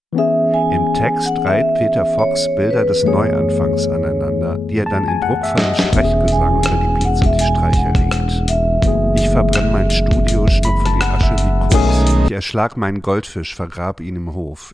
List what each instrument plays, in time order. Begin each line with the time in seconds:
0.13 tine electric piano E3 B3 C#4
0.18 tine electric piano G#4, vibraphone E5
0.54 vibraphone G#5
1.26 vibraphone F#5
1.47 vibraphone E5
2.19 vibraphone C#5
2.70 vibraphone B4
3.02 tine electric piano F#2 E3 A3
3.06 tine electric piano B3 G#4, vibraphone C#5
4.86 tine electric piano A5
5.08 tine electric piano G#5
5.22 tine electric piano F#5
5.43 tine electric piano E5
5.58 tine electric piano D#5, snare
5.79 snare
5.92 analog synth bass E1, tine electric piano E3 B3 C#4, vibraphone E5, kick, closed hi-hat
5.98 tine electric piano G4
6.05 tine electric piano G#4
6.28 closed hi-hat
6.32 vibraphone G#5
6.63 cross-stick, closed hi-hat
7.01 vibraphone F#5, closed hi-hat
7.22 vibraphone E5, kick, closed hi-hat
7.39 vibraphone G#5, closed hi-hat
7.70 vibraphone G#5, kick, closed hi-hat
7.77 vibraphone F#5
7.95 kick, cross-stick, closed hi-hat
8.11 cross-stick, closed hi-hat
8.48 vibraphone E5, closed hi-hat
8.82 analog synth bass F#1, tine electric piano E3 A3, kick, closed hi-hat
8.86 tine electric piano B3 G#4
9.18 closed hi-hat
9.53 cross-stick, closed hi-hat
9.90 closed hi-hat
10.11 kick, closed hi-hat
10.28 closed hi-hat
10.48 kick
10.63 tine electric piano B5, closed hi-hat
10.85 tine electric piano A5, cross-stick, closed hi-hat
11.01 tine electric piano F#5, cross-stick, closed hi-hat
11.21 tine electric piano E5, kick, cross-stick
11.38 closed hi-hat
11.71 analog synth bass B1, tine electric piano D#3 A3 C#4, trombone section G#3 A3 D#4, kick, closed hi-hat, crash, shaker
11.75 tine electric piano G#4
11.94 shaker
12.07 closed hi-hat, shaker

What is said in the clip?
Im Text reiht Peter Fox Bilder des Neuanfangs aneinander, die er dann in druckvollem Sprechgesang über die Beats und die Streicher legt. Ich verbrenn mein Studio, schnupfe die Asche wie Koks. Ich erschlag meinen Goldfisch, vergrab ihn im Hof.